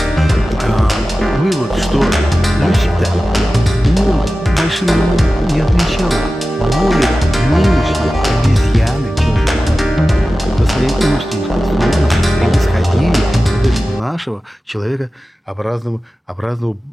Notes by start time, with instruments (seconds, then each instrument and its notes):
Already playing: fm bass D#1, analog synth pad D#3 A#3 G4 D5
0.00 clav A#3 D4 D#4 G4
0.17 fm bass D#2, harmonica C4
0.29 wobble bass F1, analog synth pad F3 G#3 G4, clav G#3 D4 F4 G4, kick, closed hi-hat
0.60 closed hi-hat
0.79 kick
0.90 wobble bass F1, clap, closed hi-hat
1.09 closed hi-hat
1.21 clav G#3 D4 F4 G4
1.52 closed hi-hat
1.70 wobble bass F1
1.83 closed hi-hat
2.01 clav G#3 D4 F4 G4, snare
2.13 wobble bass D2, clap, closed hi-hat
2.32 fm bass F1, closed hi-hat
2.44 clav G#3 D4 F4 G4, closed hi-hat, tambourine
2.62 wobble bass F2
2.74 clav G#3 D4 F4 G4, kick, closed hi-hat
3.05 closed hi-hat
3.23 wobble bass G#1
3.36 clap, closed hi-hat
3.54 fm bass A#1, closed hi-hat
3.66 clav G#3 D4 F4 G4, kick, tambourine
3.85 kick, snare
3.96 wobble bass G#1, closed hi-hat
4.27 closed hi-hat
4.46 clav G#3 D4 F4 G4, kick, closed hi-hat
4.57 clap, closed hi-hat
4.76 closed hi-hat
4.88 wobble bass G#1, clav G#3 D4 F4 G4, closed hi-hat, tambourine
5.07 wobble bass F1
5.19 wobble bass D#1, analog synth pad D#3 A#3, clav A#3 D4 D#4 G4, kick, closed hi-hat
5.49 closed hi-hat
5.68 kick
5.80 wobble bass D#1, clap, closed hi-hat
5.99 closed hi-hat
6.11 clav A#3 D4 D#4 G4, tambourine
6.41 closed hi-hat
6.61 wobble bass D#1
6.72 harmonica G4, closed hi-hat
6.91 clav A#3 D4 D#4 G4, harmonica G4, snare
7.03 wobble bass A#1, harmonica G4, clap, closed hi-hat
7.21 fm bass D#1, closed hi-hat
7.34 clav A#3 D4 D#4 G4, harmonica F4, closed hi-hat, tambourine
7.52 wobble bass D#2, harmonica F4
7.64 clav A#3 D4 D#4 G4, harmonica F4, kick, closed hi-hat
7.95 closed hi-hat
8.14 wobble bass G1, harmonica G4
8.25 harmonica G4, clap, closed hi-hat
8.44 fm bass G1, closed hi-hat
8.56 clav A#3 D4 D#4 G4, kick, tambourine
8.75 kick, snare
8.87 closed hi-hat
9.17 fm bass D#1, harmonica D#4, closed hi-hat
9.36 clav A#3 D4 D#4 G4, harmonica D#4, kick
9.48 wobble bass A#1, clap, closed hi-hat
9.67 fm bass D#1, closed hi-hat
9.79 clav A#3 D4 D#4 G4, closed hi-hat
9.98 fm bass D#2
10.08 wobble bass F1, analog synth pad F3 G#3 D4 G4, clav G#3 D4 F4 G4, kick, closed hi-hat
10.40 closed hi-hat
10.58 kick
10.70 wobble bass F1, clap, closed hi-hat
10.89 closed hi-hat
11.01 clav G#3 D4 F4 G4, tambourine
11.31 closed hi-hat
11.50 wobble bass F1
11.81 clav G#3 D4 F4 G4, snare
11.92 wobble bass D2, closed hi-hat
12.11 fm bass F1, clap
12.23 clav G#3 D4 F4 G4, closed hi-hat, tambourine
12.41 wobble bass F2
12.54 clav G#3 D4 F4 G4, analog synth pad C4, kick, closed hi-hat
12.84 closed hi-hat
13.02 wobble bass G#1
13.15 clap, closed hi-hat
13.34 fm bass A#1, closed hi-hat
13.46 clav G#3 D4 F4 G4, kick, tambourine
13.64 kick, snare, closed hi-hat
13.66 snare
13.70 snare
13.72 snare
13.74 snare, closed hi-hat, reverse cymbal